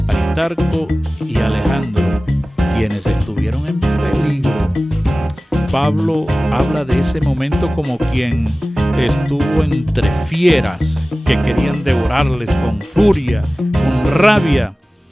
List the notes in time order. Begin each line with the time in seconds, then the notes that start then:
0.10 D#2 G3 C#4 F4, muted clean electric guitar stroke, kick, closed hi-hat, shekere
0.14 C5
0.42 muted clean electric guitar stroke, closed hi-hat, claves, shekere
0.58 C#2 F3 C#4 F4 C5, snare
0.72 muted clean electric guitar stroke, closed hi-hat, shekere
0.89 D#2 D#3, muted clean electric guitar stroke, claves
1.03 muted clean electric guitar stroke, open hi-hat, shekere
1.21 D#3, muted clean electric guitar stroke
1.35 C#2 G#3 D#4 F4 C5, closed hi-hat, claves, shekere
1.51 G#3 D#4 F4 C5
1.65 F3 G#3 D#4 F4, kick, snare, closed hi-hat, shekere
1.82 muted clean electric guitar stroke, claves
1.96 F2 F3 G#3 D#4 F4 C5, closed hi-hat, shekere
2.13 kick
2.27 C#2 C#3, muted clean electric guitar stroke, closed hi-hat, claves, shekere
2.44 muted clean electric guitar stroke
2.58 D#2 F3 G3 C#4 F4 C5, kick, closed hi-hat, shekere
2.90 muted clean electric guitar stroke, snare, closed hi-hat, claves, shekere
3.05 A#1 D#3 C#4 F4 C5, snare
3.20 muted clean electric guitar stroke, closed hi-hat, shekere
3.37 D#2 C3, muted clean electric guitar stroke, claves
3.52 muted clean electric guitar stroke, open hi-hat, shekere
3.67 F3, muted clean electric guitar stroke, closed hi-hat
3.82 C#2 G#3 D#4 F4 C5, closed hi-hat, claves, shekere
3.98 G#3 D#4 F4 C5
4.13 C#3 D#3 G#3 D#4 F4 C5, kick, snare, closed hi-hat, shekere
4.30 muted clean electric guitar stroke, claves
4.43 C#3 G#3 D#4 F4 C5, closed hi-hat, shekere
4.60 F2, kick
4.75 D#3, muted fingered electric bass stroke, muted clean electric guitar stroke, closed hi-hat, claves, shekere
4.91 G#1, muted clean electric guitar stroke, snare, closed hi-hat
5.05 D#2 C#3 G3 C#4 F4 C5, kick, closed hi-hat, shekere
5.36 muted clean electric guitar stroke, closed hi-hat, claves, shekere
5.52 C#2 F3 C#4 F4 C5, snare
5.68 muted clean electric guitar stroke, snare, closed hi-hat, shekere
5.83 G#2 D#3, muted clean electric guitar stroke, claves
5.97 muted clean electric guitar stroke, open hi-hat, shekere
6.14 D#3, muted clean electric guitar stroke
6.28 C#2 G#3 D#4 F4 C5, closed hi-hat, claves, shekere
6.44 G#3 C5
6.59 F3 G#3 D#4 F4 C5, kick, snare, closed hi-hat, shekere
6.74 muted clean electric guitar stroke, claves
6.89 F2 F3 D#4 F4 C5, kick, closed hi-hat, shekere
7.07 kick
7.21 C#2 C#3, muted clean electric guitar stroke, closed hi-hat, claves, shekere
7.37 muted clean electric guitar stroke
7.52 D#2 F3 G3 C#4 F4 C5, kick, closed hi-hat, shekere
7.84 muted clean electric guitar stroke, snare, closed hi-hat, claves, shekere
8.00 A#1 D#3 C#4 F4 C5, snare
8.15 muted clean electric guitar stroke, closed hi-hat, shekere
8.31 D#2 C3, muted clean electric guitar stroke, claves
8.46 muted clean electric guitar stroke, open hi-hat, shekere
8.62 F3, muted clean electric guitar stroke, closed hi-hat
8.77 C#2 G#3 D#4 C5, muted clean electric guitar stroke, closed hi-hat, claves, shekere
8.93 G#3 D#4 F4 C5
9.08 C#3 D#3 D#4 F4 C5, muted clean electric guitar stroke, kick, snare, closed hi-hat, shekere
9.25 muted clean electric guitar stroke, claves
9.40 C#3 G#3 D#4 F4 C5, closed hi-hat, shekere
9.56 F2, kick
9.70 D#3, muted fingered electric bass stroke, muted clean electric guitar stroke, closed hi-hat, claves, shekere
9.86 G#1, muted clean electric guitar stroke, closed hi-hat
10.02 D#2 C#3 G3 C#4 F4 C5, kick, closed hi-hat, shekere
10.34 muted clean electric guitar stroke, closed hi-hat, claves, shekere
10.49 C#2 F3 C#4 F4 C5, snare
10.65 muted clean electric guitar stroke, closed hi-hat, shekere
10.80 D#2 D#3, muted clean electric guitar stroke, claves
10.96 muted clean electric guitar stroke, open hi-hat, shekere
11.11 D#3, muted clean electric guitar stroke
11.26 C#2 G#3 D#4 F4 C5, closed hi-hat, claves, shekere
11.43 G#3 D#4 F4 C5
11.57 F3 G#3 D#4 F4 C5, kick, snare, closed hi-hat, shekere
11.74 muted clean electric guitar stroke, snare, claves
11.88 F2 D#4 F4 C5, closed hi-hat, shekere
12.05 kick
12.18 C#2 C#3, muted clean electric guitar stroke, closed hi-hat, claves, shekere
12.34 muted clean electric guitar stroke
12.48 D#2 F3 G3 C#4 F4 C5, kick, closed hi-hat, shekere
12.81 muted clean electric guitar stroke, snare, closed hi-hat, claves, shekere
12.96 A#1 D#3 C#4 F4 C5, snare
13.11 muted clean electric guitar stroke, closed hi-hat, shekere
13.28 D#2 C3, muted clean electric guitar stroke, claves
13.43 muted clean electric guitar stroke, open hi-hat, shekere
13.59 F3, muted clean electric guitar stroke, closed hi-hat
13.73 C#2 G#3 D#4 F4 C5, closed hi-hat, claves, shekere
13.90 G#3 D#4 F4 C5
14.04 C#3 D#3 G#3 D#4 F4 C5, kick, snare, closed hi-hat, shekere
14.21 muted clean electric guitar stroke, claves
14.35 C#3 G#3 D#4 F4 C5, closed hi-hat, shekere
14.51 F2, kick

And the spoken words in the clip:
Aristarco y Alejandro, quienes estuvieron en peligro. Pablo habla de ese momento como quien estuvo entre fieras que querían devorarles con furia, con rabia.